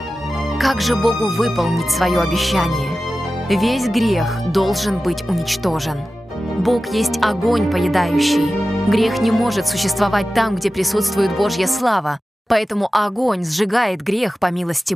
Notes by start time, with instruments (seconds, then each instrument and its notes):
Already playing: viola section A#4
0.07 violin section G#5
0.15 double bass section D2, cello section D3, viola section D5, violin section A#5
0.33 violin section G#4 F5 C6
0.52 violin section G#4 F5 A#5
0.70 double bass section D#2, cello section D#3, viola section C5, violin section D#6
0.90 violin section G4 D#5, viola section A#4
1.07 viola section G4, violin section G4 D#5
1.25 double bass section A#1, cello section A#2
1.44 violin section G4 D#5
1.61 violin section G4 D#5 A#5
1.79 double bass section C2, cello section C3, violin section D#4 D#5 C6, viola section D#5
1.98 violin section G4 C5
2.15 violin section D#4 D#5 D6
2.34 violin section G4 C5 D#6, viola section C5
2.52 violin section D#4 D#5 D6
2.70 violin section G4 C5 C6
2.89 double bass section F1, cello section F2, viola section A4, violin section C5 D#5 C6
3.09 violin section A4 F5
3.25 violin section C5 D#5 G5
3.44 violin section A4 F5 A5, viola section C5
3.62 violin section C5 D#5, viola section D5
3.82 violin section A4 F5, viola section D#5
3.98 double bass section A#1, cello section A#2, violin section A#4 D5 A#5, viola section D5
4.17 violin section G#5
4.27 violin section G#4
4.36 violin section G5
4.55 double bass section C2, cello section C3, violin section G4 D#5 F5, viola section C5
4.73 violin section D#5
4.93 violin section D5
5.12 double bass section A#1, cello section A#2, viola section G4, violin section G4 D#5
5.73 violin section F4 D5
6.29 double bass section D#2, cello section G3, violin section D#4 D#5, viola section G4 A#4
6.48 viola section G4 A#4, violin section D#5
6.67 cello section A#3, viola section G4 A#4, violin section D#5
6.84 double bass section D#2, cello section C4, viola section G4 A#4, violin section G4 D#5
7.03 cello section A#3, viola section G4 A#4, violin section D#5
7.21 cello section C4, viola section G4 A#4, violin section D#5
7.39 double bass section F2, cello section D4, violin section F4 D5, viola section G#4 A#4
7.57 violin section G4 D5, viola section G#4 A#4
7.76 violin section G#4 D5, viola section G#4 A#4
7.94 double bass section F2, viola section G#4 A#4, violin section A#4 D5
8.13 viola section G#4 A#4, violin section D5
8.31 viola section G#4 A#4, violin section D5
8.48 double bass section G1, cello section G3, viola section G4 A#4, violin section D#5
8.85 cello section A#3
9.03 double bass section G#1, cello section C4, viola section F4 C5, violin section G#4 F5
9.22 cello section A#3
9.40 cello section G#3
9.58 double bass section A#1, cello section G3, viola section G4 A#4, violin section G4 D#5
10.15 viola section A#4, violin section D5
10.35 viola section G#4
10.54 viola section G4
10.71 double bass section D#2, cello section G3, viola section G4 A#4, violin section A#4 D#5
10.91 viola section D#5
11.09 cello section A#3, viola section G5
11.27 cello section C4, viola section D#5
11.46 cello section A#3, viola section A#4
11.64 cello section C4, viola section D#5